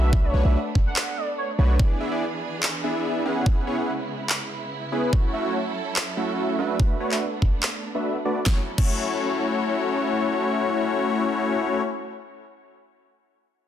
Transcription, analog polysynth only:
Already playing: A3 D4 F#4 B4 E5
0.34 A3 D4 F#4 B4 C#5
0.45 A3 D4 F#4 B4 E5
1.59 A3 D4 F#4 B4 C#5
1.79 B3 D4 E4 G#4 D5
2.00 B3 D4 E4 G#4 E5
2.11 B3 D4 E4 G#4 D5
2.84 B3 D4 E4 G#4 E5
3.25 B3 C#4 E4 G#4 F#5
3.67 B3 C#4 E4 G#4 C#5
3.78 B3 C#4 E4 G#4 F#5
4.92 B3 C#4 E4 G#4 B4
5.13 A3 C#4 E4 F#4 C#5
5.34 A3 C#4 E4 F#4 E5
5.45 A3 C#4 E4 F#4 C#5
6.17 A3 C#4 E4 F#4 E5
6.59 A3 D4 F#4 B4 E5
7.00 A3 D4 F#4 B4 C#5
7.11 A3 D4 F#4 B4 E5
7.95 A3 D4 F#4 B4 E5
8.25 A3 D4 F#4 B4 D5
8.46 A3 C#4 E4 F#4 C#5
8.78 A3 C#4 E4 F#4 C#5

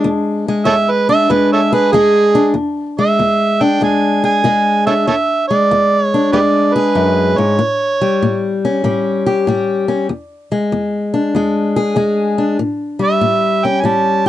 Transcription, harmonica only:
0.66 A4 C#5 E5
0.91 B4
1.10 E5
1.31 B4
1.53 A4 C#5 E5
1.73 B4
1.92 G#4
3.00 E5
3.62 G5
3.83 G#5
4.25 G#5
4.87 A4 C#5 E5
5.08 A4 C#5 E5
5.48 D5
6.02 C#5
6.32 G4 B4 D5
6.74 B4
7.38 C#5
13.04 E5
13.65 G5
13.80 G#5
13.86 A5

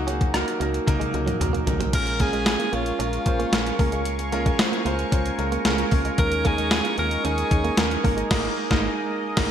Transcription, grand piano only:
Already playing: F#3 A#3 D#4 F#4 G#4 A#4 C5
0.07 F#3 A#3 D#4 G#4
0.34 F#3 A#3 D#4 A#4
0.61 F#3 A#3 D#4 A#4
0.86 F#3 A#3 D#4 A#4
1.13 F#3 A#3 D#4 A#4
1.40 F#3 A#3 D#4 A#4
1.66 F#3 A#3 D#4 A#4
1.93 G#3 C#4 F4 A#4
2.19 G#3 C#4 F4 A#4
2.46 G#3 C#4 F4 A#4
2.73 G#3 C#4 F4 C#5
2.99 G#3 C#4 F4 A#4
3.26 G#3 C#4 F4 C5
3.52 G#3 C#4 F4 A#4
3.79 G#3 C#4 F4 A#4
4.32 G#3 C#4 F4 A#4
4.59 G#3 C#4 F4 C5
4.85 G#3 C#4 F4 C5
5.12 G#3 C#4 F4 C5
5.38 G#3 C#4 F4 A#4
5.65 G#3 C#4 F4 A#4
5.92 G#3 C#4 F4 A#4
6.18 G#3 C#4 D#4 A#4
6.45 G#3 C#4 D#4 A#4
6.72 G#3 C#4 D#4 F4
6.98 G#3 C#4 D#4 A#4
7.25 G#3 C#4 D#4 A#4
7.51 G#3 C#4 D#4 C#5
7.77 G#3 C#4 D#4 A#4
8.04 G#3 A#3 D#4 A#4
8.30 G#3 A#3 D#4 A#4
8.70 G#3 A#3 D#4 A#4
9.37 G#3 A#3 D#4 A#4

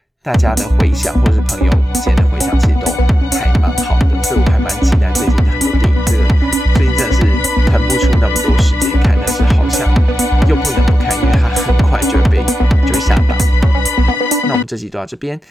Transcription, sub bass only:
0.46 B1
0.69 B1
0.92 B1
1.15 B1
1.38 B1
1.61 B1
1.84 B1
2.07 B1
2.30 B1
2.52 B1
2.75 B1
2.98 B1
3.21 B1
3.44 B1
3.67 B1
3.90 B1
4.13 B1
4.36 B1
4.59 B1
4.82 B1
5.04 B1
5.27 B1
5.50 B1
5.73 B1
5.96 B1
6.19 B1
6.42 B1
6.65 B1
6.88 B1
7.10 B1
7.33 B1
7.56 B1
7.79 B1
8.02 B1
8.25 B1
8.48 B1
8.71 B1
8.94 B1
9.17 B1
9.40 B1
9.62 B1
9.85 B1
10.08 B1
10.31 B1
10.54 B1
10.77 B1
11.00 B1
11.23 B1
11.46 B1
11.68 B1
11.91 B1
12.14 B1
12.37 B1
12.60 B1
12.83 B1
13.06 B1
13.29 B1
13.52 B1
13.75 B1
13.97 B1

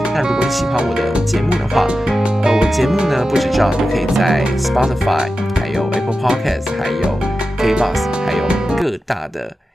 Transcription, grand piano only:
0.06 G#3 G#4 G#5
0.42 C#4 C#5 F5
0.79 A#3 A#4 C#5
0.97 A#3 A#4 C#5
1.34 G#3 G#4 G#5
1.71 C4 C5 D#5
2.07 G#3 G#4 G#5
2.45 G#3 G#4 G#5
2.82 G#3 G#4 G#5
3.00 G#3 G#4 G#5
3.37 C4 C5 D5
3.73 B3 B4 D#5
3.91 B3 B4 D#5
4.27 G3 G4 G5
4.64 A#3 A#4 C5
5.01 G3 G4 G5
5.38 G3 G4 G5
5.75 G3 G4 G5
5.93 G3 G4 G5
6.30 C4 C5 E5
6.67 A#3 A#4 C5
6.85 A#3 A#4 C5
7.21 G3 G4 G5
7.59 B3 B4 D5
7.94 G3 G4 G5
8.32 G3 G4 G5
8.69 G#3 G#4 G#5

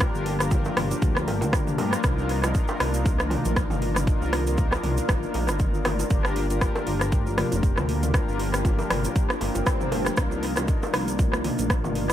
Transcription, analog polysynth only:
0.00 D4 F4 G4 A#4
0.40 D4 F4 G4 A#4
1.78 D4 F4 G4 A#4
2.04 D4 D#4 F4 A#4
2.44 D4 D#4 F4 A#4
4.07 D4 D#4 F4 A#4
4.47 D4 D#4 F4 A#4
6.11 D4 F4 G4 A#4
6.50 D4 F4 G4 A#4
8.14 D4 F4 G4 A#4
8.54 D4 F4 G4 A#4
10.17 D4 D#4 F4 A#4
10.57 D4 D#4 F4 A#4

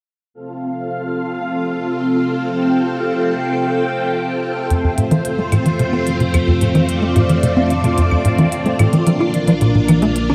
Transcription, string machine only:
0.34 C4 F4 A4 F5
2.52 G5
4.71 A3 C4 F4 C5
6.89 D5
9.07 A#3 D4 D5

